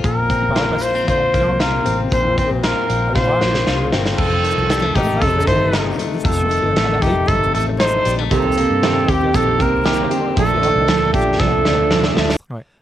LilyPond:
<<
  \new Staff \with { instrumentName = "Trumpet" } { \time 4/4 \key f \mixolydian \tempo 4 = 116 bes'4. c''8 c''4 bes'8. r16 | c''8 c''8 bes'4 c''4. r8 | a'4. g'8 a'8 c''4 r8 | a'4. g'8 a'8 a'8 c''8. r16 |
a'4. g'8 a'8 bes'4 r8 | a'4. g'8 a'4. r8 | }
  \new Staff \with { instrumentName = "Clean electric guitar" } { \time 4/4 \key f \mixolydian bes,8 c'8 f'8 bes16 c'16 f'8 bes8 f'8 c'8 | bes,8 c'8 f'8 c'8 f'8 bes8 f'8 c'8 | f,8 ees8 g16 a16 ees'8 c8 a8 ees'8 a8 | f,8 ees8 a8 ees'8 c8 a8 ees'8 g16 a16 |
c8 bes8 c'8 g'8 ees8 c'8 g'8 c'8 | bes,8 f8 a8 d'8 f8 a8 d'8 a8 | }
  \new Staff \with { instrumentName = "Steel-string acoustic guitar" } { \time 4/4 \key f \mixolydian r1 | r1 | r1 | r1 |
<c ees bes c' g'>8 <bes c' g'>8 <c ees bes c' g'>8 <bes c' g'>8 <ees bes c' g'>8 <bes c' g'>8 <c ees bes c' g'>8 <bes c' g'>8 | <bes, f a d'>8 <f a d'>8 <bes, f a d'>8 <f a d'>8 <bes, f a d'>8 <f a d'>8 <bes, f a d'>8 <f a d'>8 | }
  \new Staff \with { instrumentName = "Fingered electric bass" } { \clef bass \time 4/4 \key f \mixolydian bes,,2~ bes,,8 c,4 a,,8 | bes,,8 r16 bes,,8 r16 bes,,8 bes,8 bes,,8 c,8 g,,8 | f,,8. c,8. a,,8 f,,8 g,,4 r8 | f,,8. g,,16 a,,8 f,,8 g,,8 a,,4 bes,,8 |
c,8. g,8. ees,8 bes,,8 c,4 r8 | bes,,8. c,16 d,8 bes,,8 c,8 d,4 d,8 | }
  \new DrumStaff \with { instrumentName = "Drums" } \drummode { \time 4/4 <hh bd>8 <hh bd>8 <hh sn>8 hh8 <hh bd>8 <hh bd>8 <hh sn>8 hh8 | <hh bd>8 <hh bd>8 <hh sn>8 hh8 <bd sn>8 sn16 sn16 sn8 sn16 sn16 | <cymc bd>8 hh8 <hh sn>8 <hh bd>8 <hh bd>8 <hh bd>8 <hh sn>8 hh8 | <hh bd>8 hh8 <hh sn>8 <hh bd>8 <hh bd>8 hh8 <hh sn>8 hh8 |
<hh bd>8 hh8 <hh sn>8 <hh bd>8 <hh bd>8 <hh bd>8 <hh sn>8 hh8 | <hh bd>8 hh8 <hh sn>8 <hh bd>8 <bd sn>8 sn8 sn16 sn16 sn16 sn16 | }
>>